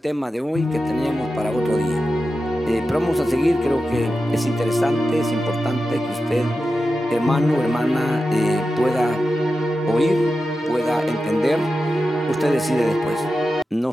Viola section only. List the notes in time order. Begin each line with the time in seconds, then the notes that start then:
0.65 D#4
1.52 F#4
2.37 F#4
3.24 F4
3.67 D#4
4.10 D4
4.52 F4
4.94 D#4
5.36 D4
5.77 D4
6.20 D#4
6.61 F4
7.43 D#4
8.25 F#4
8.66 F#4
9.87 F4
10.28 D#4
11.53 F4
11.96 F#4
12.38 D#4
12.80 F4
13.25 F#4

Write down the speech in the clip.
tema de hoy que teníamos para otro día. Eh, pero vamos a seguir, creo que es interesante, es importante que usted, hermano hermana, eh, pueda oír, pueda entender. Usted decide después, no